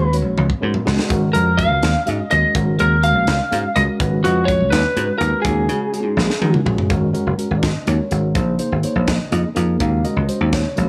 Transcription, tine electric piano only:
0.12 G#3 C#4 F#4 C#5
0.61 G#3 C#4 F#4 A#4
0.85 G#3 C#4 F#4 G#4
1.09 G#3 C#4 F#4 A#4
1.34 G#3 C#4 F#4 A#4
1.57 G#3 C#4 F#4 A#4
2.06 G#3 C#4 F#4 G#4
2.30 G#3 C#4 F#4 A#4
2.54 G#3 C#4 F#4 A#4
2.78 G#3 C#4 F#4 G#4
3.03 G#3 C#4 F#4 A#4
3.51 G#3 C#4 F#4 G#4
3.75 G#3 C#4 F#4 A#4
4.00 G#3 C#4 F#4 B4
4.24 G#3 C#4 F#4 B4
4.48 G#3 C#4 F#4 C#5
4.96 G#3 C#4 F#4 B4
5.20 G#3 C#4 F#4 B4
5.45 G#3 C#4 F#4 A#4
5.69 G#3 C#4 F#4 G#4
5.93 G#3 C#4 F#4 G#4
6.42 G#3 C#4 F#4 A#4
6.65 G#3 C#4 F#4 G#4
6.89 G#3 C#4 F#4 A#4
7.13 G#3 C#4 F#4 A#4
7.38 G#3 C#4 F#4 A#4
7.58 D5
7.63 D#5
7.86 G#3 C#4 F#4 A#4 C#5
8.11 G#3 C#4 F#4 A#4
8.34 A#3 D#4 G#4 C5
8.58 A#3 D#4 G#4 C5
8.83 A#3 D#4 G#4 C5 C#5
9.08 D#5
9.31 A#3 D#4 G#4 D#5
9.55 A#3 D#4 G#4 A#4
9.79 G#3 C#4 F#4 A#4 F5
10.04 G#3 C#4 F#4 A#4 D#5
10.27 G#3 C#4 F#4 C5
10.54 C#5
10.76 G#3 C#4 F#4 A#4

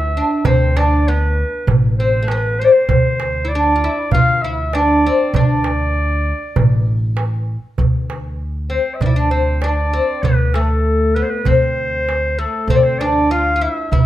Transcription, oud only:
Already playing: E4
0.17 D4
0.45 C4
0.77 D4
1.08 B3
2.00 C4
2.23 A3
2.31 B3
2.62 C4
3.45 E4
3.55 D4
3.76 F4
3.84 E4
4.15 F4
4.44 E4
4.75 D4
5.06 C4
5.36 D4
8.70 C4
9.02 D4 E4
9.16 D4
9.31 C4
9.64 D4
9.93 C4
10.25 B3
10.55 A3
11.16 B3
11.46 C4
12.39 A3
12.70 C4
13.01 D4
13.31 F4
13.56 F4
13.61 E4
13.93 E4

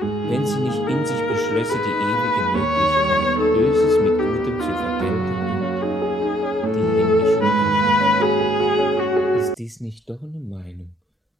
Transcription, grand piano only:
0.02 G#2
0.24 D#3
0.45 G#3
0.68 A#3
0.88 D#4
1.09 A#3
1.30 G#4
1.51 D#4
1.72 G#4
1.92 D#4
2.13 A#3
2.34 G#3
2.54 D#2
2.76 D#3
2.96 G3
3.18 B3
3.38 D#4
3.59 B3
3.80 D#4
3.99 B3
4.20 D#4
4.39 B3
4.60 D#4
4.80 B3
5.00 F#2
5.21 C#3
5.41 A#3
5.61 C#4
5.82 D#4
6.02 G#4
6.22 D#4
6.43 C#4
6.62 A2
6.82 E3
7.03 A3
7.22 C#4
7.42 G#2
7.61 D#3
7.81 A#3
8.01 C#4
8.20 F#4
8.40 G#4
8.60 F#4
8.78 C#4
8.97 F#4
9.16 G#4
9.36 F#4

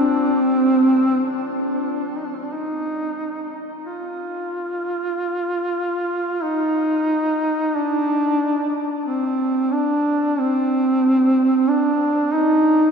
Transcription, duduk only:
Already playing: C4
1.26 D4
2.17 D#4
2.26 D4
2.35 C4
2.44 D4
2.53 D#4
3.84 F4
6.43 D#4
7.75 D4
9.06 C4
9.72 D4
10.39 C4
11.68 D4
12.34 D#4

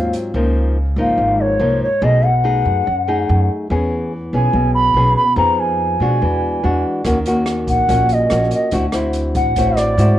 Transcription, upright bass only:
Already playing: D#2
0.34 C#2
0.96 G#1
1.18 G#1
1.59 C2
2.02 B1
2.65 F#2
2.87 F#2
3.29 F#2
3.70 E2
4.33 B1
4.53 B1
4.94 B1
5.36 F2
6.00 B2
6.22 E2
6.64 E2
7.05 D#2
7.67 A#1
7.89 A#1
8.31 A#1
8.72 D2
9.35 A1
9.56 A1
9.98 G#2

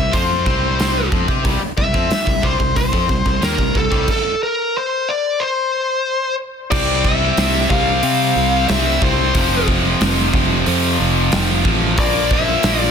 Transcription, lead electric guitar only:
Already playing: E5
0.13 C5
1.78 E5
2.44 C5
2.77 C5
3.44 A#4
3.77 A4
4.11 A4
4.43 A#4
4.78 C5
5.09 D5
5.40 C5
6.71 D5
7.04 E5
7.70 F5
8.68 E5
9.02 C5
12.00 D5
12.33 E5
12.79 D5

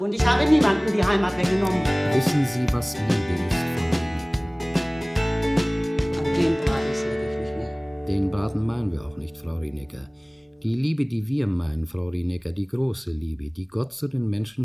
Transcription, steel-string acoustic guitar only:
0.19 D3 F#3 A3 D4 F#4
0.46 A3 D4 F#4
0.61 F#3 A3 D4 F#4
1.30 A3 D4 F#4
1.44 F#3 A3 D4 F#4
1.71 A3 D4 F#4
1.85 G2 D3 G3 B3 D4 G4
2.11 G3 B3 D4 G4
2.26 G3 B3 D4 G4
2.94 G3 B3 D4 G4
3.10 G3 B3 D4 G4
3.36 G3 B3 D4 G4
3.51 E2 B2 E3 B3 E4 G#4
3.77 E3 B3 E4 G#4
3.91 E3 B3 E4 G#4
4.60 E3 B3 E4 G#4
4.74 E3 B3 E4 G#4
5.01 E3 B3 E4 G#4
5.15 A2 E3 A3 C#4 A4
5.42 A3 C#4 A4
5.56 E3 A3 C#4 A4
6.24 A3 C#4 A4
6.39 E3 A3 C#4 A4
6.62 D3
6.68 A3
6.73 D4
6.77 F#4

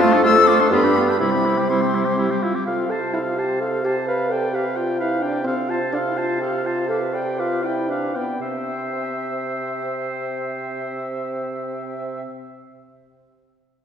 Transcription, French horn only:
Already playing: F4
0.25 A4
0.71 G4
1.20 E4
1.69 C4
2.17 G4
2.42 F4
2.66 F4
2.89 A4
3.13 E4
3.26 F4
3.37 G4
3.60 A4
3.85 G4
4.07 B4
4.30 A4
4.53 G4
4.76 F4
5.00 E4
5.21 D4
5.44 C4
5.69 F4
5.93 D4
6.06 E4
6.18 F4
6.41 G4
6.65 F4
6.89 A4
7.13 G4
7.38 F4
7.63 E4
7.89 D4
8.16 B3
8.41 C4

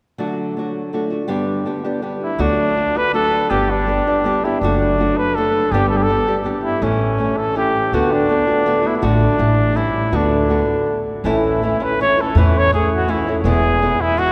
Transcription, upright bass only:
2.39 D2
3.51 G1
4.61 F#1
5.72 G1
6.82 A1
7.92 D2
9.03 A1
9.39 A1
10.12 D2
11.24 A1
12.35 E2
13.44 E1

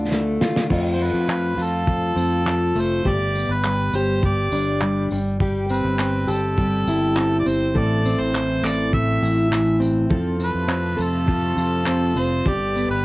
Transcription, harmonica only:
0.93 C5
1.03 B4
1.63 A4
2.80 C5
3.09 D5
3.52 B4
3.96 C5
4.26 D5
5.71 B4
6.30 A4
7.39 D5
7.48 C5
7.78 D5
8.19 C5
8.65 D5
8.94 E5
10.44 B4
11.02 A4
12.18 C5
12.48 D5
12.91 B4

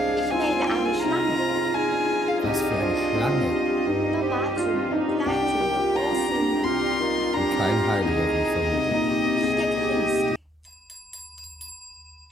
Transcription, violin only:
Already playing: F5
0.31 G#5
0.67 G5
0.85 G#5
1.03 A#5
1.74 G#5
2.28 F5
2.44 D#5
5.26 G5
5.96 A#5
6.64 C6
7.34 A#5
8.04 D#5

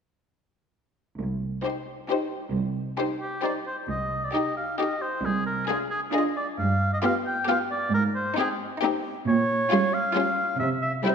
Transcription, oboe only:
3.20 G4
3.43 D5
3.67 C5
3.90 D#5
4.24 D5
4.34 D#5
4.57 F5
4.78 D#5
5.02 C5
5.26 G#4
5.47 A#4
5.68 G#4
5.91 G#4
6.14 D#5
6.37 D5
6.59 F5
6.94 D#5
7.05 F5
7.26 G5
7.49 F5
7.71 D5
7.94 A#4
8.15 C5
8.39 G#4
9.28 C#5
9.94 F5
10.60 E5
10.82 E5
11.06 G5

